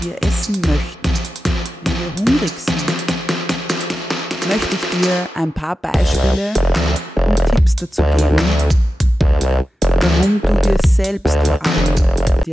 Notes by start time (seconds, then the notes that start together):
0.02 closed hi-hat
0.23 kick, snare, closed hi-hat
0.43 shaker
0.54 closed hi-hat
0.64 kick, snare, closed hi-hat
1.04 kick, snare, closed hi-hat
1.15 shaker
1.25 closed hi-hat
1.36 closed hi-hat
1.45 kick, snare, closed hi-hat
1.66 closed hi-hat
1.86 kick, snare, closed hi-hat
2.17 closed hi-hat
2.27 kick, snare, closed hi-hat
2.47 shaker
2.68 kick, snare, closed hi-hat
2.79 shaker
2.88 snare, closed hi-hat
2.99 closed hi-hat
3.08 kick, snare, closed hi-hat
3.29 snare, closed hi-hat
3.49 kick, snare, closed hi-hat
3.70 snare, shaker
3.81 closed hi-hat
3.90 kick, snare, closed hi-hat
4.10 snare
4.31 kick, snare, closed hi-hat
4.42 snare, shaker
4.51 snare, closed hi-hat
4.62 snare, closed hi-hat
4.72 kick, snare, closed hi-hat
4.83 snare
4.92 snare, closed hi-hat
5.03 snare, shaker
5.94 D2, kick, crash
6.15 C2, closed hi-hat
6.55 F1, closed hi-hat
6.76 D2, snare, clap
6.96 closed hi-hat
7.17 F1
7.37 closed hi-hat
7.57 kick
7.78 closed hi-hat
7.98 D2
8.19 closed hi-hat
8.30 D2
8.39 snare, clap
8.59 closed hi-hat
8.70 kick, shaker
9.00 kick, closed hi-hat
9.21 D2, kick
9.41 C2, closed hi-hat
9.82 F1, closed hi-hat
10.02 D2, snare, clap
10.23 closed hi-hat
10.43 F1
10.64 closed hi-hat
10.84 kick
11.04 closed hi-hat
11.25 D2
11.45 closed hi-hat
11.66 snare, clap
11.77 F1
11.86 closed hi-hat
11.97 kick, shaker
12.17 closed hi-hat
12.27 kick, closed hi-hat
12.38 D#1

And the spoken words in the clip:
wir essen möchten, wenn wir hungrig sind, möchte ich dir ein paar Beispiele und Tipps dazu geben, warum du dir selbst vor allem die